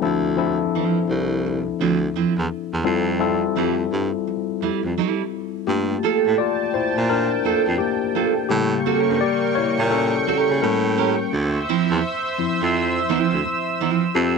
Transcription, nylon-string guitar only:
0.75 0.98 F3 medium
0.75 0.98 C4 medium
0.75 0.98 E4 medium
1.46 muted nylon-string guitar stroke soft
1.81 1.97 F3 medium
1.81 1.98 C4 medium
1.81 1.98 E4 medium
2.16 2.33 F3 medium
2.16 2.33 C4 medium
2.16 2.33 E4 medium
3.56 3.74 G3 medium
3.56 3.74 A3 medium
3.56 3.74 E4 medium
4.27 muted nylon-string guitar stroke soft
4.62 4.79 G3 medium
4.62 4.80 A3 medium
4.62 4.80 E4 medium
4.98 5.21 G3 medium
4.98 5.21 A3 medium
4.98 5.21 E4 medium
6.03 6.35 A#3 medium
6.03 6.36 F4 medium
6.03 6.36 A4 medium
7.10 muted nylon-string guitar stroke soft
7.45 7.62 A#3 medium
7.45 7.62 F4 medium
7.45 7.62 A4 medium
7.80 muted nylon-string guitar stroke soft
8.15 8.32 A#3 medium
8.15 8.33 F4 medium
8.15 8.33 A4 medium
8.86 8.99 C4 medium
8.86 9.00 F#4 medium
8.86 9.00 A4 medium
8.99 9.18 C#4 medium
8.99 9.18 G4 medium
8.99 9.18 A#4 medium
9.92 muted nylon-string guitar stroke soft
10.27 10.50 C#4 medium
10.27 10.51 G4 medium
10.27 10.51 A#4 medium
10.63 muted nylon-string guitar stroke soft
10.98 11.15 C#4 medium
10.98 11.15 G4 medium
10.98 11.15 A#4 medium
11.69 12.01 F3 medium
11.69 12.01 C4 medium
11.69 12.01 E4 medium
12.74 muted nylon-string guitar stroke soft
13.09 13.32 F3 medium
13.09 13.33 C4 loud
13.09 13.33 E4 medium
13.45 muted nylon-string guitar stroke soft
13.81 14.03 F3 medium
13.81 14.04 C4 medium
13.81 14.04 E4 medium

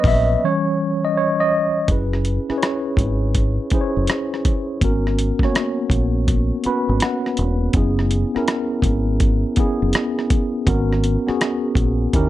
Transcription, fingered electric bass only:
0.05 0.35 A#1 medium
1.89 2.38 F#1 medium
2.50 muted fingered electric bass stroke soft
2.98 3.58 G#1 medium
3.73 muted fingered electric bass stroke soft
3.97 4.07 F#1 medium
4.82 5.31 G#1 medium
5.40 muted fingered electric bass stroke soft
5.91 6.50 A#1 medium
6.66 muted fingered electric bass stroke soft
6.89 6.99 G#1 medium
7.39 7.68 E1 medium
7.74 8.23 F#1 medium
8.36 muted fingered electric bass stroke soft
8.83 9.43 G#1 medium
9.58 muted fingered electric bass stroke soft
9.82 9.92 F#1 medium
10.67 11.16 G#1 medium
11.29 muted fingered electric bass stroke soft
11.76 12.06 A#1 medium
12.14 12.29 D#2 medium

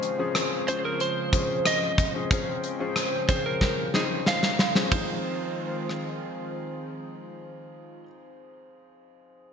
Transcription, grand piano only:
0.00 0.18 F3 medium
0.00 0.19 C4 medium
0.00 0.19 C#4 medium
0.00 0.20 G#4 medium
0.18 0.54 F3 medium
0.18 0.54 C4 medium
0.18 0.54 C#4 medium
0.18 0.55 G#4 medium
0.67 1.15 F3 medium
0.67 1.15 C4 medium
0.67 1.15 C#4 medium
0.67 1.15 G#4 medium
1.33 1.92 F3 medium
1.33 1.92 C4 medium
1.33 1.92 C#4 medium
1.33 1.92 G#4 medium
2.14 2.26 F3 medium
2.14 2.26 C4 medium
2.14 2.26 C#4 medium
2.14 2.27 G#4 medium
2.30 2.66 F3 medium
2.30 2.66 C4 medium
2.30 2.66 C#4 medium
2.30 2.67 G#4 medium
2.79 3.15 F3 medium
2.79 3.15 C4 medium
2.79 3.15 C#4 medium
2.79 3.15 G#4 medium
3.28 3.76 F3 medium
3.28 3.76 C4 medium
3.28 3.76 C#4 medium
3.28 3.76 G#4 medium
3.93 4.53 F3 medium
3.93 4.53 C4 medium
3.93 4.53 C#4 medium
3.93 4.53 D#4 medium
4.75 4.87 F3 medium
4.75 4.87 C4 medium
4.75 4.87 C#4 medium
4.75 4.87 G#4 medium
4.89 8.01 F3 medium
4.89 8.02 C4 medium
4.89 8.04 D#4 medium
4.94 8.05 G#4 medium

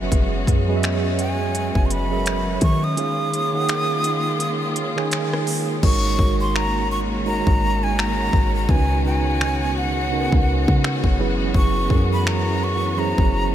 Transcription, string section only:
0.00 2.94 F#3 medium
0.00 5.79 G#3 medium
0.00 2.94 B3 medium
0.00 5.79 C#4 medium
0.00 2.93 F#4 medium
2.97 5.80 D#3 medium
2.97 5.80 A#3 medium
2.97 5.80 F4 medium
5.83 11.15 D#3 medium
5.83 13.54 G#3 medium
5.83 8.66 A#3 medium
5.83 13.54 C#4 medium
5.83 13.54 F#4 medium
8.69 13.54 B3 medium
11.19 13.54 E3 medium

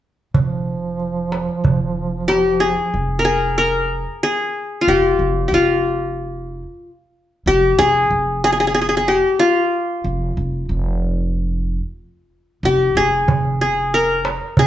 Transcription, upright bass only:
0.34 1.45 F1 medium
1.64 2.74 F1 medium
2.94 4.04 F1 medium
4.88 5.15 F1 medium
5.19 5.47 F1 medium
5.52 6.62 F1 medium
7.46 7.74 F1 medium
7.78 8.06 F1 medium
8.11 9.20 F1 medium
10.04 10.32 F1 medium
10.37 10.65 F1 medium
10.69 11.79 F1 medium
12.63 12.91 F1 medium
12.95 13.23 F1 medium
13.28 14.38 F1 medium

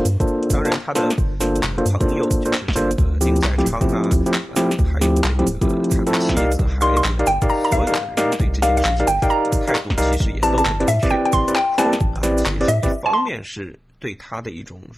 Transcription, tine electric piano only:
0.20 0.62 A#3 medium
0.20 0.62 D4 medium
0.20 0.62 F4 medium
0.20 0.62 A4 medium
0.20 0.62 C5 medium
0.65 0.72 A#3 medium
0.65 0.72 D4 medium
0.65 0.72 F4 medium
0.65 0.72 A4 medium
0.65 0.72 C5 medium
0.95 1.09 A#3 medium
0.95 1.09 D4 medium
0.95 1.09 F4 medium
0.95 1.09 A4 medium
0.95 1.09 C5 loud
1.40 1.59 A#3 medium
1.40 1.59 D4 medium
1.40 1.59 F4 medium
1.40 1.59 A4 medium
1.40 1.59 C5 medium
1.78 1.85 A#3 medium
1.78 1.85 D4 medium
1.78 1.85 F4 medium
1.78 1.85 A4 medium
1.78 1.85 C5 medium
2.00 2.42 A#3 medium
2.00 2.42 D4 medium
2.00 2.42 F4 medium
2.00 2.42 A4 medium
2.00 2.42 C5 medium
2.46 2.53 A#3 medium
2.46 2.53 D4 medium
2.46 2.53 F4 medium
2.46 2.53 A4 medium
2.46 2.53 C5 medium
2.76 2.90 A#3 medium
2.76 2.90 D4 medium
2.76 2.90 F4 medium
2.76 2.90 A4 medium
2.76 2.90 C5 loud
3.21 3.40 F3 medium
3.21 3.40 A3 medium
3.21 3.40 C4 medium
3.21 3.40 E4 medium
3.21 3.40 G4 medium
3.58 3.65 F3 medium
3.58 3.66 A3 medium
3.58 3.65 C4 medium
3.58 3.65 E4 medium
3.58 3.65 G4 medium
3.81 4.23 F3 medium
3.81 4.23 A3 medium
3.81 4.23 C4 medium
3.81 4.22 E4 medium
3.81 4.23 G4 medium
4.26 4.33 F3 medium
4.26 4.33 A3 medium
4.26 4.33 C4 medium
4.26 4.33 E4 medium
4.26 4.33 G4 medium
4.56 4.70 F3 medium
4.56 4.70 A3 medium
4.56 4.70 C4 medium
4.56 4.70 E4 medium
4.56 4.70 G4 loud
5.01 5.20 F3 medium
5.01 5.20 A3 medium
5.01 5.20 C4 medium
5.01 5.20 E4 medium
5.01 5.20 G4 medium
5.39 5.46 F3 medium
5.39 5.46 A3 medium
5.39 5.46 C4 medium
5.39 5.46 E4 medium
5.39 5.46 G4 medium
5.61 6.03 F3 medium
5.61 6.03 A3 medium
5.61 6.03 C4 medium
5.61 6.03 E4 medium
5.61 6.03 G4 medium
6.07 6.35 F3 medium
6.07 6.35 A3 medium
6.07 6.35 C4 medium
6.07 6.35 E4 medium
6.07 6.35 A4 medium
6.37 6.51 D#4 medium
6.37 6.51 G4 medium
6.37 6.51 A#4 medium
6.37 6.51 D5 medium
6.37 6.51 F5 loud
6.82 7.01 D#4 medium
6.82 7.01 G4 medium
6.82 7.01 A#4 medium
6.82 7.01 D5 medium
6.82 7.01 F5 medium
7.19 7.26 D#4 medium
7.19 7.26 G4 medium
7.19 7.26 A#4 medium
7.19 7.26 D5 medium
7.19 7.26 F5 medium
7.42 7.83 D#4 medium
7.42 7.83 G4 medium
7.42 7.83 A#4 medium
7.42 7.83 D5 medium
7.42 7.83 F5 medium
7.87 7.94 D#4 medium
7.87 7.94 G4 medium
7.87 7.94 A#4 medium
7.87 7.94 D5 medium
7.87 7.94 F5 medium
8.17 8.31 D#4 medium
8.17 8.31 G4 medium
8.17 8.31 A#4 medium
8.17 8.31 D5 medium
8.17 8.31 F5 loud
8.62 8.81 D#4 medium
8.62 8.81 G4 medium
8.62 8.81 A#4 medium
8.62 8.81 D5 medium
8.62 8.81 F5 medium
9.00 9.07 D#4 medium
9.00 9.07 G4 medium
9.00 9.07 A#4 medium
9.00 9.07 D5 medium
9.00 9.07 F5 medium
9.22 9.64 D#4 medium
9.22 9.64 G4 medium
9.22 9.64 A#4 medium
9.22 9.64 D5 medium
9.22 9.64 F5 medium
9.67 9.75 D#4 medium
9.67 9.75 G4 medium
9.67 9.75 A#4 medium
9.67 9.75 D5 medium
9.67 9.75 F5 medium
9.98 10.12 D#4 medium
9.98 10.12 G4 medium
9.98 10.12 A#4 medium
9.98 10.12 D5 medium
9.98 10.12 F5 loud
10.43 10.61 C4 medium
10.43 10.61 E4 medium
10.43 10.61 G4 medium
10.43 10.61 B4 medium
10.43 10.61 D5 medium
10.80 10.87 C4 medium
10.80 10.87 E4 medium
10.80 10.87 G4 medium
10.80 10.87 B4 medium
10.80 10.87 D5 medium
11.03 11.44 C4 medium
11.03 11.44 E4 medium
11.03 11.44 G4 medium
11.03 11.44 B4 medium
11.03 11.44 D5 medium
11.48 11.55 C4 medium
11.48 11.55 E4 medium
11.48 11.55 G4 medium
11.48 11.55 B4 medium
11.48 11.55 D5 medium
11.78 11.92 C4 medium
11.78 11.92 E4 medium
11.78 11.92 G4 medium
11.78 11.92 B4 medium
11.78 11.92 D5 loud
12.23 12.42 C4 medium
12.23 12.42 E4 medium
12.23 12.42 G4 medium
12.23 12.42 B4 medium
12.23 12.42 D5 medium
12.61 12.68 C4 medium
12.61 12.68 E4 medium
12.61 12.68 G4 medium
12.61 12.68 B4 medium
12.61 12.68 D5 medium
12.83 12.91 C4 medium
12.83 12.91 E4 medium
12.83 12.91 G4 medium
12.83 12.91 B4 medium
12.83 12.91 D5 medium

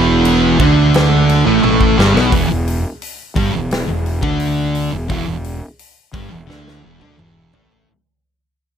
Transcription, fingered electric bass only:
0.00 0.56 E1 loud
0.60 1.42 D2 loud
1.47 1.63 A1 loud
1.63 1.96 A1 loud
1.98 2.14 G1 loud
2.15 2.32 B1 medium
2.32 2.49 E1 medium
2.51 2.83 E1 medium
3.36 3.53 G1 medium
3.54 3.86 E1 medium
3.88 4.21 E1 medium
4.23 4.88 D2 medium
4.92 5.09 E1 medium
5.10 5.26 E1 loud
5.27 5.60 E1 medium
6.14 6.30 G1 medium
6.33 6.48 E1 medium
6.49 6.81 D2 medium
7.02 7.17 D2 medium
7.19 7.51 E1 medium
7.55 7.86 A1 medium

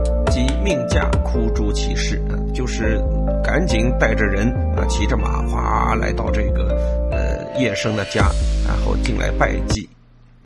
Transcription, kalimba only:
0.00 0.24 D5 medium
0.27 0.67 E5 medium
0.70 1.30 D5 medium
1.35 2.16 G#4 loud
2.84 3.04 C5 medium
3.27 3.67 D5 medium
3.70 4.30 C5 medium
4.77 5.59 A4 loud
6.27 6.48 C5 medium
6.70 7.10 D5 medium
7.12 7.53 E5 medium
7.55 8.16 D5 medium

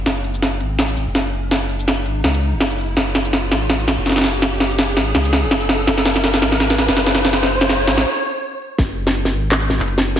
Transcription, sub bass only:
0.06 0.62 F#1 loud
0.61 0.96 G#1 loud
0.97 1.06 G#1 medium
1.07 2.07 F#1 medium
2.06 2.23 G#1 loud
2.24 2.54 C#2 medium
2.52 2.96 F#1 medium
2.97 3.53 F#1 medium
3.51 3.87 G#1 loud
3.87 3.97 G#1 medium
3.97 4.98 F#1 medium
4.97 5.14 G#1 loud
5.15 5.44 C#2 medium
5.43 5.87 F#1 medium
5.87 6.43 F#1 loud
6.42 6.77 G#1 loud
6.78 6.88 G#1 medium
6.88 7.89 F#1 loud
7.87 8.04 G#1 loud
8.79 9.35 F#1 loud
9.33 9.69 G#1 loud
9.70 9.79 G#1 medium
9.80 10.20 F#1 medium

